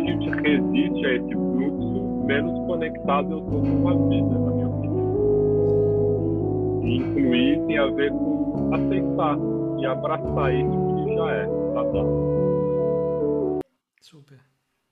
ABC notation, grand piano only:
X:1
M:4/4
L:1/8
Q:1/4=71
K:Bdor
V:1 name="Grand piano" clef=bass
A,,, F, B, F, A,,, A,, B, F, | G,,, E, B, D G,,, E, B, D | A,,, E, A, C C,, E, A, E | D,, F, A, D D,, F, A, D |]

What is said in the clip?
gente resiste a esse fluxo, menos conectado eu estou com a vida, na minha opinião. Sim. E incluir tem a ver com aceitar e abraçar isso que já é, está dado. Super.